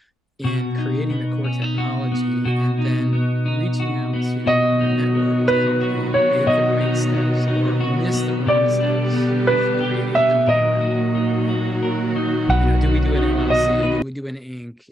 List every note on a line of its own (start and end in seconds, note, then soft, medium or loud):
0.44 2.44 B2 soft
0.44 1.78 F#4 soft
0.78 1.44 D#4 soft
1.10 2.11 B3 soft
1.44 1.62 C#4 soft
1.62 2.77 D#4 soft
1.78 2.45 F#4 soft
2.12 3.12 B3 soft
2.45 4.45 B2 medium
2.45 3.79 F#4 soft
2.78 3.45 D#4 soft
3.13 4.13 B3 soft
3.46 4.80 D#4 soft
3.80 4.46 F#4 soft
4.13 5.15 B3 soft
4.46 6.45 B2 medium
4.46 8.44 D#3 soft
4.46 8.44 F#3 soft
4.46 10.45 B3 soft
4.46 5.81 F#4 medium
4.46 8.44 F#4 medium
4.46 5.43 D#5 medium
4.81 5.46 D#4 soft
5.15 6.14 B3 soft
5.47 6.79 D#4 soft
5.47 6.16 B4 medium
5.82 6.46 F#4 soft
6.14 7.14 B3 soft
6.14 6.48 C#5 medium
6.46 8.45 B2 medium
6.46 7.79 F#4 soft
6.46 7.44 D#5 medium
6.81 7.46 D#4 soft
7.14 8.13 B3 soft
7.48 8.55 D#4 soft
7.81 8.47 F#4 soft
8.14 8.54 B3 soft
8.46 10.48 B2 medium
8.46 10.47 D3 medium
8.46 10.47 G3 soft
8.46 9.79 G4 soft
8.46 10.47 G4 medium
8.46 9.52 D5 medium
8.80 9.46 D4 soft
9.13 10.13 B3 soft
9.47 10.55 D4 soft
9.47 10.17 B4 medium
9.81 10.47 G4 medium
10.14 10.55 B3 soft
10.14 10.46 E5 medium
10.47 12.48 A#2 medium
10.47 12.47 A#2 medium
10.47 14.02 D#3 medium
10.47 14.02 F#3 medium
10.47 12.48 A#3 soft
10.47 14.02 F#4 medium
10.47 11.81 A#4 medium
10.47 11.45 D#5 medium
10.81 11.49 F#4 soft
11.15 12.16 D#4 soft
11.49 12.83 F#4 soft
11.83 12.49 A#4 soft
12.16 13.16 D#4 soft
12.49 14.02 B1 medium
12.49 14.02 B2 medium
12.49 14.02 B3 soft
12.49 13.83 B4 soft
12.49 13.46 F#5 medium
12.83 13.47 F#4 soft
13.17 14.02 D#4 soft
13.48 14.02 F#4 soft
13.48 14.02 D#5 medium
13.83 14.02 B4 soft